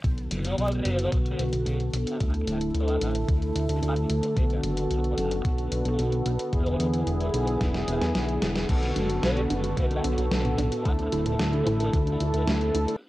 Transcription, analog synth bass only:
X:1
M:4/4
L:1/16
Q:1/4=111
K:Bdor
V:1 name="Analog synth bass" clef=bass
B,,,2 F,,,2 B,,,2 F,,,2 B,,,2 B,,, B,,, B,,,2 B,,, z | D,,2 D,,,2 D,,2 A,,,2 D,,2 D,, D,, D,,2 D,, z | B,,,2 F,,,2 B,,,2 F,,,2 B,,,2 B,,, B,,, B,,,2 B,,, z | E,,,2 E,,2 E,,,2 B,,,2 E,,,2 E,,, E,, B,,,2 E,,,2 |
B,,,2 F,,,2 B,,,2 F,,,2 B,,,2 B,,, B,,, B,,,2 B,,, z | D,,2 D,,,2 D,,2 A,,,2 D,,2 D,, D,, D,,2 D,, z |]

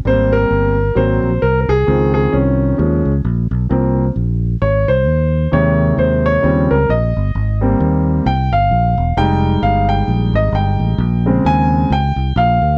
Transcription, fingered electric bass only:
X:1
M:4/4
L:1/8
Q:"Swing" 1/4=132
K:Ab
V:1 name="Fingered electric bass" clef=bass
A,,,2 G,,,2 A,,, B,,, C,, C,, | D,,2 C,,2 E,, D,, B,,, _C,, | C,,2 B,,,2 A,,, C,, E,,2 | E,,2 E,,2 E,, D,, B,,, G,,, |
A,,,2 E,,2 C,, G,,, B,,, _F,,, | F,,,2 G,,,2 B,,, A,,, G,,, =A,,, | B,,,2 E,,2 D,, C,, B,,, =D,, |]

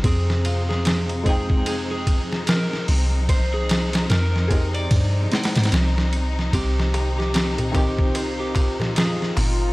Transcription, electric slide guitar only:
X:1
M:4/4
L:1/16
Q:"Swing 16ths" 1/4=74
K:Fdor
V:1 name="Electric slide guitar"
A3 A3 A3 A3 B2 z2 | z A3 B3 d8 z | G3 G3 G3 G3 A2 z2 |]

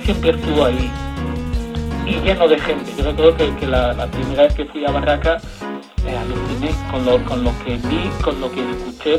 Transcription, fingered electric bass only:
X:1
M:4/4
L:1/16
Q:"Swing 16ths" 1/4=81
K:Ebm
V:1 name="Fingered electric bass" clef=bass
E,,2 E,,2 D,,2 E,,2 z E,, D,,2 z4 | D,,3 E,, D,,2 C,, z3 D,,2 z4 | A,,,2 A,,,2 G,,,2 A,,,2 z A,,, G,,,2 z4 |]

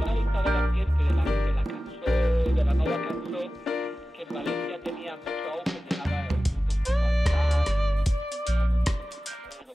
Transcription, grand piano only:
X:1
M:4/4
L:1/16
Q:"Swing 16ths" 1/4=75
K:Gm
V:1 name="Grand piano"
z2 [DGBd] z3 [DGBd] z3 [DGBd] z3 [DGBd] [Bd] | z2 [DFBd] z3 [DFBd] z3 [DFBd] z3 [DFBd] [Bd] | z16 |]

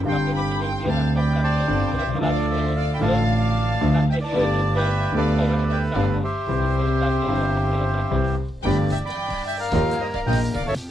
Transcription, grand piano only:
X:1
M:4/4
L:1/16
Q:1/4=112
K:Gmix
V:1 name="Grand piano" clef=bass
[G,,,G,,D,G,CG]6 [D,,D,G,CG]6 [G,,,G,,D,G,CG]2 z/2 B,,,/2 C,,/2 _D,,/2 | [D,,D,F,A,F]6 [A,,,A,,D,F,A,F]6 [D,,D,F,A,F]2 z2 | [G,,,G,,D,A,B,G]6 [D,,D,A,B,G]6 [G,,,G,,D,A,B,G]2 z2 | [C,,C,E,G,CG]6 [G,,,G,,E,G,CG]6 [C,,C,E,G,CG]2 z2 |
[G,,,G,,D,A,B,G]2 z6 [_E,,_E,F,_B,_EG]2 z2 [_B,,,_B,,]2 z/2 ^F,,,/2 G,,,/2 z/2 |]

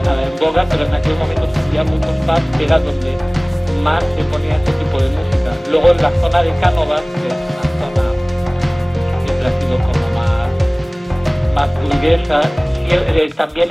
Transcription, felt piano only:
X:1
M:4/4
L:1/8
Q:"Swing 16ths" 1/4=91
K:Cphr
V:1 name="Felt piano"
c2 e2 e2 e2 | c2 z B c2 B2 | c2 c2 e2 e2 | c2 z B c2 B2 |
c2 e2 f2 e d |]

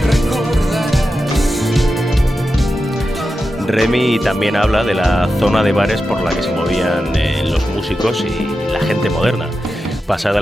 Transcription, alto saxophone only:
X:1
M:6/8
L:1/8
Q:3/8=48
K:Bb
V:1 name="Alto saxophone"
d3 F3 | G2 z d3 | c2 =e3 c | A4- A z |]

